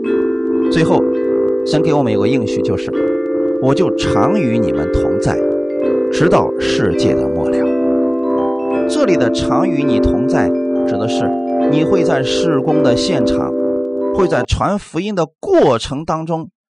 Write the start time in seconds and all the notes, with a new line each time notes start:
0.04 C4 E4 F4 G4 A4
0.62 C4 E4 F4 G4
0.66 B4
1.13 C4 E4 G4 A4
1.17 B4
2.93 D4 E4 F4 A4 C5
4.01 D4 F4 G4 A4
4.05 C5
4.74 D4 F4 G4 A4 C5
5.11 C5
5.33 D5
5.70 C5
5.82 C4 E4 G4 A4
5.86 B4
6.91 C4 E4 G4 B4
6.95 D5
7.64 C4 E4 G4 B4 E5
8.02 C6
8.23 B5
8.38 G5
8.59 E5
8.71 C4 E4 F4 A4
8.75 D5
9.80 C4 F4 G4 A4
9.84 D5
10.55 D5
10.76 G5
10.90 F5
11.13 G5
11.26 F5
11.47 D5
11.60 C4 E4 G4 A4
11.64 B4
12.68 C4 D#4 G4 B4
12.72 E4 D5
14.01 B5
14.15 G5
14.37 E5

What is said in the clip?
最后，神给我们有个应许，就是我就常与你们同在，直到世界的末了。这里的“常与你同在”指的是你会在施工的现场，会在传福音的过程当中